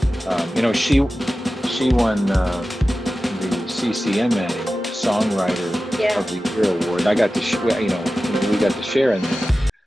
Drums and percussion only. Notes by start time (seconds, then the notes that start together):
0.02 kick, closed hi-hat
0.12 snare
0.20 closed hi-hat
0.30 snare
0.38 snare, closed hi-hat
0.48 closed hi-hat
0.56 snare, closed hi-hat
0.66 snare
0.74 snare, closed hi-hat, open hi-hat
0.84 snare
0.92 kick, closed hi-hat
1.10 closed hi-hat
1.20 snare
1.27 snare, closed hi-hat
1.37 snare
1.45 snare, closed hi-hat
1.55 snare
1.63 snare, closed hi-hat
1.73 snare
1.81 closed hi-hat
1.90 kick, snare
1.98 snare, closed hi-hat
2.17 closed hi-hat
2.26 snare
2.35 kick, closed hi-hat
2.45 snare, closed hi-hat
2.52 closed hi-hat
2.62 snare
2.70 snare, closed hi-hat
2.81 kick
2.88 snare, closed hi-hat
3.06 snare, closed hi-hat
3.15 snare
3.24 snare, closed hi-hat
3.34 snare
3.41 snare, closed hi-hat
3.51 snare, closed hi-hat
3.59 snare, closed hi-hat
3.69 snare, closed hi-hat
3.77 snare, closed hi-hat
3.95 closed hi-hat
4.05 snare
4.13 snare, closed hi-hat
4.31 snare, closed hi-hat
4.49 snare, closed hi-hat
4.59 snare
4.67 closed hi-hat
4.84 snare, closed hi-hat
5.03 snare, closed hi-hat
5.12 closed hi-hat
5.20 snare, closed hi-hat
5.30 closed hi-hat
5.38 closed hi-hat
5.48 snare
5.56 snare, closed hi-hat, open hi-hat
5.74 snare, closed hi-hat
5.92 snare, closed hi-hat
6.02 snare
6.10 snare, closed hi-hat
6.20 closed hi-hat
6.28 closed hi-hat
6.45 snare, closed hi-hat, open hi-hat
6.63 snare, closed hi-hat
6.80 snare, closed hi-hat
6.91 snare
6.98 snare, closed hi-hat
7.16 snare, closed hi-hat
7.35 snare, closed hi-hat
7.44 snare
7.52 snare, closed hi-hat
7.70 snare, closed hi-hat
7.88 snare, closed hi-hat
8.06 snare, closed hi-hat
8.16 snare, closed hi-hat
8.24 snare, closed hi-hat
8.34 snare
8.42 snare, closed hi-hat, open hi-hat
8.52 snare
8.60 snare, closed hi-hat
8.69 snare, closed hi-hat
9.22 snare
9.31 snare
9.41 snare
9.49 kick, closed hi-hat, crash